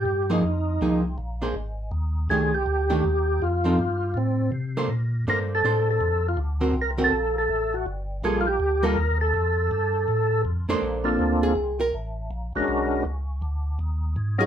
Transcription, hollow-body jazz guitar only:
0.30 F3 A#3 D#4 G#4
0.82 F3 A#3 D#4 G#4
1.42 A#3 D4 G#4 C5
2.30 D#3 A3 D4 G4
2.90 D#3 A3 D4 G4
3.64 F3 C4 D#4 A4
4.77 A#3 D4 A4 C5
5.28 A#3 D4 A4 C5
5.64 D4 A4 C5
6.61 D3 C4 F#4 A#4
6.98 D3 C4 F#4 A#4
8.24 G3 A#3 F4 A4
8.83 G3 A#3 F4 A4
10.69 A#3 D4 A4 C5
11.43 G#4
11.80 A#4
14.41 G#4

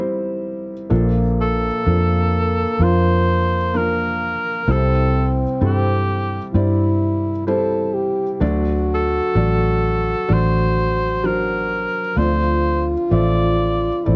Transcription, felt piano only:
Already playing: C2 C3 G3 C4 E4 A#4 C5
0.90 A#1 A#2 F3 A#3 D4 A4
1.85 F3 A#3 D4 A4
2.80 F3 A#3 D4 F4
3.73 F3 A#3 D4 A#4
4.67 C2 C3 G3 C4 E4 C5
5.61 G3 C4 E4 A4
6.54 G3 C4 E4 D5
7.47 G3 C4 E4 C5
8.40 D2 D3 F#3 D4 A4 D5
9.35 F#3 D4 A4 D5
10.29 F#3 D4 A4 D5
11.23 F#3 D4 F#4 C5
12.16 D2 D3 F3 C4 A4 D5
13.10 F3 C4 A4 E5
14.05 F3 C4 A4 D5

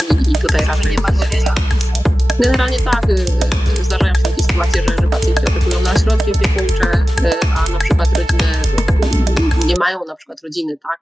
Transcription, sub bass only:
0.10 B1
0.49 B1
0.83 F#1
1.32 B1
1.71 B1
2.05 B1
2.44 B1
2.79 F#1
3.27 B1
3.66 B1
4.01 B1
4.39 B1
4.74 F#1
5.22 B1
5.61 B1
5.96 B1
6.34 B1
6.69 F#1
7.17 B1
7.56 F#1
7.91 B1
8.29 B1
8.64 F#1
9.13 B1
9.51 B1

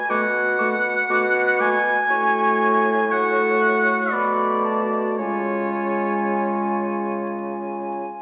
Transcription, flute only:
0.10 D6
0.58 D6
1.10 D6
1.58 D6
2.10 C#6
3.09 C#6
4.13 B5
4.65 A5
5.20 G#5

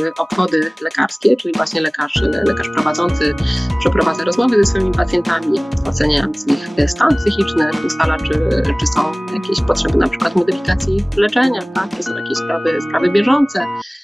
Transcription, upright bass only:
2.16 D#2
3.26 C#2
3.40 B1
4.63 F#1
5.73 F1
5.87 F1
7.11 D#2
8.21 C#2
8.35 B1
9.58 F#1
10.68 F1
10.82 F1

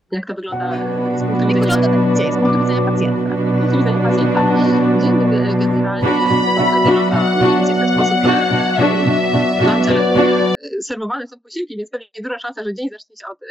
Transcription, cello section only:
0.52 B2
3.27 B2
6.02 B2
6.31 B2
6.58 B2
6.85 B2
7.13 B2
7.40 B2
7.96 B2
8.23 B2
8.51 B2
8.78 B2
9.05 B2
9.33 B2
9.61 B2
9.88 B2
10.16 B2

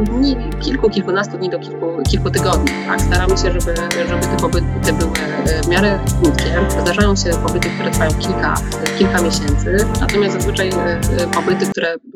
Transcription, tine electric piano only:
Already playing: G3 A#3 F4 A4
2.36 G3 D4 F4 A4
2.85 G3 D4 F4 A4
3.29 G3 D4 F4 A4
3.76 G3 D4 F4 C5
4.07 G3 D4 F4 C5
4.21 G3 D4 F4 A4
4.83 G3 D4 F4 A4
5.31 G3 D4 F4 A4
5.75 G3 D4 F4 A4
6.24 G3 D4 F4 C5
6.55 G3 D4 F4 C5
6.68 G3 D4 F4 A4
7.30 G3 A#3 F4 A4
7.78 G3 A#3 F4 A4
8.23 G3 A#3 F4 A4
8.72 G3 A#3 F4 A#4
9.02 G3 A#3 F4 A#4
9.17 G3 A#3 F4 A4
9.79 G3 A#3 F4 A4
10.26 G3 A#3 F4 A4
10.71 G3 A#3 F4 A4
11.18 G3 A#3 F4 G4

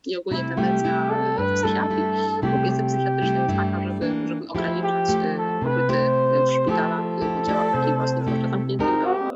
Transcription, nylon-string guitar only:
0.31 C3 G3 A3 E4
0.57 G3 A3 E4
0.84 G3 A3 E4
1.38 G2
1.65 G3 A3 E4
1.90 G3 A3 E4
2.42 C3 G3 A3 E4
3.22 G3 A3 E4
3.48 G2 G3 A3 E4
4.01 E3 A#3 D4
4.55 F3 A3 E4 G4
5.08 A3 E4 G4
5.61 C3
5.89 A3 E4 G4
6.67 F3 A3 E4 G4
7.21 A3 E4 G4
7.47 A3 E4 G4
7.74 C3
8.27 A3 E4 G4
8.79 G#3 C4 G4 A#4

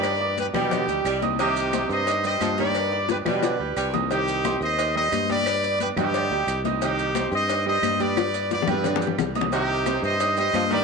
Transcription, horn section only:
Already playing: B4 D5
0.39 G4 B4
0.56 D#4 G4
1.41 D#4 G4
1.92 C5 D#5
2.26 C5 D#5
2.60 B4 D5
3.10 G4 B4
3.28 G4 B4
4.12 D#4 G4
4.63 C5 D#5
4.97 C5 D#5
5.31 B4 D5
5.81 G4 B4
5.98 D#4 G4
6.83 D#4 G4
7.34 C5 D#5
7.68 C5 D#5
8.01 B4 D5
8.52 B4 D5
8.69 G4 B4
9.55 D#4 G4
10.05 C5 D#5
10.39 C5 D#5
10.73 B4 D5

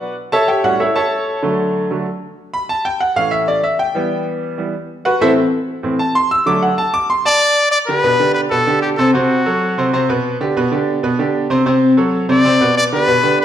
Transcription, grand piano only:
Already playing: F#4 B4 D5 F#5
0.32 A4 C#5 E5 A5
0.48 G4 C#5 E5 G5
0.63 A2 G3 C#4 F#4 F#5
0.80 E4 A4 C#5 E5
0.96 A4 C#5 E5 A5
1.43 D3 F#3 A3
1.91 D3 F#3 A3
2.54 B5
2.69 A5
2.85 G5
3.00 F#5
3.16 A2 E3 C#4 F5
3.31 E5
3.48 D5
3.64 E5
3.79 G5
3.95 E3 G3 B3
4.58 E3 G3 B3
5.05 F#4 B4 F#5
5.21 A2 E3 C4 E4 A4 C5 E5
5.83 A2 E3 C4
5.99 A5
6.15 C6
6.31 E6
6.46 D3 F#3 A3 D6
6.62 F#5
6.78 A5
6.94 D6
7.10 C6
7.25 A5
7.89 D3 D4 G4
8.04 B2 B3 B4
8.19 D3 D4 G4
8.51 B2 B3 B4
8.67 D3 D4 G4
8.99 C3 C4 C5
9.14 C3 C4 C5
9.46 F#3 F#4 A4
9.78 C3 C4 C5
9.93 C3 C4 C5
10.09 B2 B3 B4
10.41 D3 D4 G4
10.57 B2 B3 B4
10.72 D3 D4 G4
11.03 B2 B3 B4
11.19 D3 D4 G4
11.50 C3 C4 C5
11.66 C3 C4 C5
11.97 F#3 F#4 A4
12.29 C3 C4 C5
12.45 C3 C4 C5
12.61 B2 B3 B4
12.93 D3 D4 G4
13.08 B2 B3 B4
13.23 D3 D4 G4

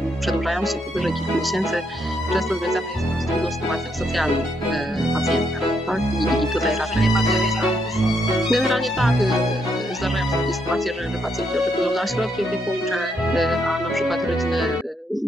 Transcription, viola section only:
0.27 G#3 E4
0.61 G#3 E4
1.28 G#3 E4
1.63 G#3 E4
2.28 F#3 F#4
2.63 F#3 F#4
3.27 G#3 E4
3.62 G#3 E4
4.27 G#3 E4
4.61 G#3 E4
5.27 E3 E4
5.61 E3 E4
6.26 E3 E4
6.61 E3 E4
7.27 F#3 E4
7.62 F#3 E4
8.27 F#3 E4
8.64 F#3 E4
9.30 F#3 D#4
9.65 F#3 D#4
10.32 E3 E4
10.66 E3 E4
11.38 F#3 E4
11.74 F#3 E4
12.44 F#3 F#4
12.81 F#3 F#4
13.51 G#3 E4
13.90 G#3 E4
14.59 G#3 E4

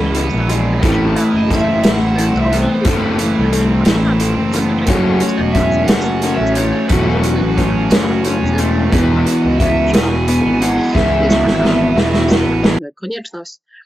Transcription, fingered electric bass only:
Already playing: C#2
0.33 A#1
0.83 A1
1.34 F#1
1.85 A1
2.34 C2
2.86 F#1
3.38 C2
3.87 A1
4.37 F#1
4.87 F#1
5.38 E1
5.88 F#1
6.39 A1
6.91 E1
7.41 A1
7.91 F#1
8.42 E1
8.92 E1
9.45 C#2
9.94 E1
10.45 G#1
10.95 C#2
11.46 G#1
11.95 E1
12.46 A1

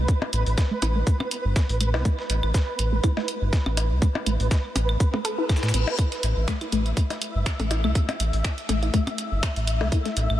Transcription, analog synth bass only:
0.33 A1
0.46 A1
0.82 A1
1.45 G1
1.69 A1
1.94 C2
2.30 A1
2.43 A1
2.79 A1
3.42 G1
3.66 A1
3.91 C2
4.27 A1
4.40 A1
4.76 A1
5.63 A2
5.74 A1
6.23 A1
6.37 A1
6.72 A1
7.35 G1
7.60 A1
7.84 C2
8.20 A1
8.33 A1
8.69 A1
9.32 G1
9.56 A1
9.81 C2
10.17 A1
10.30 A1

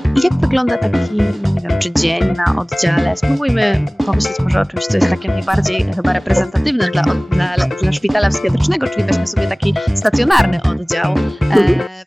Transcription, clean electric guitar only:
0.04 muted clean electric guitar stroke
0.16 C4 F4 B4
0.30 muted clean electric guitar stroke
0.67 F4 B4 E5
0.93 F4 B4 E5
1.07 muted clean electric guitar stroke
1.19 F4 B4 E5
1.32 muted clean electric guitar stroke
1.44 muted clean electric guitar stroke
1.57 muted clean electric guitar stroke
1.69 F4 B4 E5
1.83 muted clean electric guitar stroke
2.08 muted clean electric guitar stroke
2.21 F4 B4 F5
2.34 muted clean electric guitar stroke
2.72 A4 C5 F5
2.97 A4 C5 F5
3.11 muted clean electric guitar stroke
3.23 A4 C5 F5
3.49 muted clean electric guitar stroke
3.62 A4 C5 F5
3.87 muted clean electric guitar stroke
4.13 muted clean electric guitar stroke
4.25 A4 C5 G5
4.39 muted clean electric guitar stroke
4.76 F4 B4 E5
5.02 F4 B4 E5
5.16 muted clean electric guitar stroke
5.28 F4 B4 E5
5.41 muted clean electric guitar stroke
5.53 muted clean electric guitar stroke
5.66 F4 B4 E5
5.78 muted clean electric guitar stroke
5.92 muted clean electric guitar stroke
6.18 muted clean electric guitar stroke
6.29 F4 B4 F5
6.43 muted clean electric guitar stroke
6.80 F4 A4 C5
7.05 F4 A4 C5
7.19 muted clean electric guitar stroke
7.31 F4 A4 C5
7.45 muted clean electric guitar stroke
7.57 muted clean electric guitar stroke
7.71 F4 A4 C5
7.82 muted clean electric guitar stroke
7.96 muted clean electric guitar stroke
8.22 muted clean electric guitar stroke
8.34 F4 A4 D5
8.48 muted clean electric guitar stroke
8.85 F4 B4 E5
9.11 F4 B4 E5
9.25 muted clean electric guitar stroke
9.37 F4 B4 E5
9.51 muted clean electric guitar stroke
9.63 muted clean electric guitar stroke
9.76 F4 B4 E5
10.02 muted clean electric guitar stroke
10.28 muted clean electric guitar stroke
10.39 F4 B4 F5
10.53 muted clean electric guitar stroke
10.91 F4 A4 C5
11.16 F4 A4 C5
11.30 muted clean electric guitar stroke
11.41 F4 A4 C5
11.54 muted clean electric guitar stroke
11.67 muted clean electric guitar stroke
11.79 F4 A4 C5

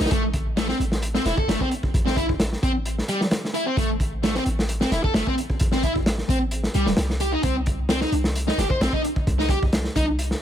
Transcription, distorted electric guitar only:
0.00 D#4
0.11 A3
0.57 A3
0.69 C4
1.15 C4
1.26 E4
1.38 A4
1.49 A3
1.61 C4
2.06 C4
2.17 E4
2.63 C4
3.09 G3
3.54 E4
3.66 C4
3.77 A3
4.23 A3
4.35 C4
4.81 C4
4.92 E4
5.04 A4
5.14 A3
5.27 C4
5.72 C4
5.84 E4
6.29 C4
6.75 G3
7.21 G4
7.33 D#4
7.43 C4
7.90 C4
8.02 D#4
8.47 D#4
8.58 G4
8.70 C5
8.81 C4
8.93 D#4
9.39 D#4
9.50 G4
9.96 D#4

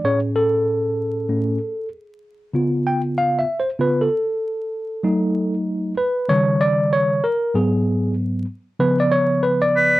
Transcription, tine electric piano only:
0.04 A2 C#4 G#4 C#5
0.36 A4
1.28 A2 A3 C#4
2.54 C#3 B3 F4
2.87 G5
3.18 F5
3.39 E5
3.60 C5
3.79 C#3 B3 F4 B4
4.01 A4
5.03 F#3 A3 D#4
5.97 B4
6.29 C#3 D#3 G3 C#5
6.61 D5
6.93 C#5
7.24 A#4
7.54 G#2 F#3 B3 G#4
8.79 C#3 F3 B3 B4
9.00 D5
9.11 C#5
9.43 B4
9.62 D5

